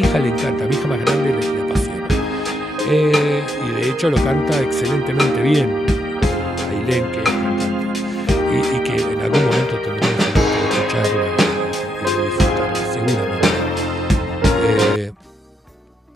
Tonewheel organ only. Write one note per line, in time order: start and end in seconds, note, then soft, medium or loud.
0.04 2.06 D#3 medium
0.04 2.06 G3 soft
0.04 2.06 A#3 soft
0.04 2.06 G4 medium
2.10 4.13 D#3 medium
2.10 4.12 G#3 soft
2.10 4.12 C4 soft
2.10 4.12 G#4 medium
4.16 6.18 D#3 medium
4.16 6.18 G3 soft
4.16 6.19 A#3 soft
4.16 4.23 F#4 soft
4.23 6.22 G4 medium
6.23 8.25 F3 medium
6.23 8.25 G#3 medium
6.23 8.25 C4 soft
6.23 8.25 F4 medium
8.29 10.30 D#3 medium
8.29 10.30 G3 soft
8.29 10.31 A#3 soft
8.29 10.31 G4 medium
10.35 12.36 D#3 medium
10.35 12.36 G#3 medium
10.35 12.36 C4 medium
10.35 12.36 G#4 medium
12.40 13.42 G#2 medium
12.40 13.41 F3 medium
12.40 13.42 G#3 medium
12.40 13.41 C4 medium
12.40 13.42 G#4 medium
13.42 14.43 F3 medium
13.42 14.44 C4 medium
13.42 14.44 D#4 medium
13.42 14.44 A4 medium
14.44 14.96 F3 medium
14.44 14.96 A#3 medium
14.44 14.96 C#4 medium
14.44 14.96 A#4 medium